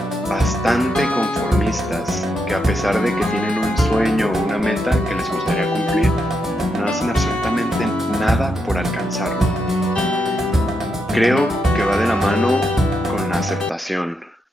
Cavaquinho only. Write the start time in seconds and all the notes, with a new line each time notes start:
0.09 muted cavaquinho stroke
0.23 A4 B4 D5
0.54 A4 B4 D5
0.67 D4 A4 B4 D5
0.80 A4 B4 D5
0.95 F4 B4 C#5 F5
1.10 B4 C#5 F5
1.23 muted cavaquinho stroke
1.37 B4 C#5 F5
1.67 B4 C#5 F5
1.80 F4 B4 C#5 F5
1.93 B4 C#5 F5
2.08 E4 B4 C#5 F#5
2.23 B4 C#5 F#5
2.36 muted cavaquinho stroke
2.50 B4 C#5 F#5
2.80 B4 C#5 F#5
2.93 E4 B4 C#5 F#5
3.06 B4 C#5 F#5
3.21 F#4 G#4 C5 F#5
3.35 G#4 C5 F#5
3.49 muted cavaquinho stroke
3.62 G#4 C5 F#5
3.93 G#4 C5 F#5
4.06 F#4 G#4 C5 F#5
4.18 G#4 C5 F#5
4.34 G4 B4 C#5 E5
4.49 B4 C#5 E5
4.61 muted cavaquinho stroke
4.75 B4 C#5 E5
5.04 B4 C#5 E5
5.17 G4 B4 C#5 E5
5.30 B4 C#5 E5
5.45 E4 G4 B4 D5
5.60 G4 B4 D5
5.73 muted cavaquinho stroke
5.86 G4 B4 D5
6.16 G4 B4 D5
6.28 E4 G4 B4 D5
6.42 G4 B4 D5
6.57 E4 A#4 C#5 F#5
6.72 A#4 C#5 F#5
6.85 muted cavaquinho stroke
6.99 A#4 C#5 F#5
7.28 A#4 C#5 F#5
7.41 E4 A#4 C#5 F#5
7.54 A#4 C#5 F#5
7.69 E4 A#4 C#5 F#5
7.83 A#4 C#5 F#5
7.96 muted cavaquinho stroke
8.09 A#4 C#5 F#5
8.40 A#4 C#5 F#5
8.53 E4 A#4 C#5 F#5
8.66 A#4 C#5 F#5
8.82 D4 A4 B4 D5
8.96 A4 B4 D5
9.10 muted cavaquinho stroke
9.24 A4 B4 D5
9.55 A4 B4 D5
9.68 D4 A4 B4 D5
9.81 A4 B4 D5
9.97 D4 G4 B4 E5
10.12 G4 B4 E5
10.24 muted cavaquinho stroke
10.37 G4 B4 E5
10.67 G4 B4 E5
10.80 D4 G4 B4 E5
10.93 G4 B4 E5
11.09 D4 A4 D5 G5
11.23 A4 D5 G5
11.37 muted cavaquinho stroke
11.50 A4 D5 G5
11.79 A4 D5 G5
11.92 D4 A4 D5 G5
12.06 A4 D5 G5
12.20 D4 G4 B4 F#5
12.35 G4 B4 F#5
12.49 muted cavaquinho stroke
12.61 G4 B4 F#5
12.91 G4 B4 F#5
13.04 D4 G4 B4 F#5
13.17 G4 B4 F#5
13.32 E4 G4 B4 D5
13.47 G4 B4 D5
13.61 muted cavaquinho stroke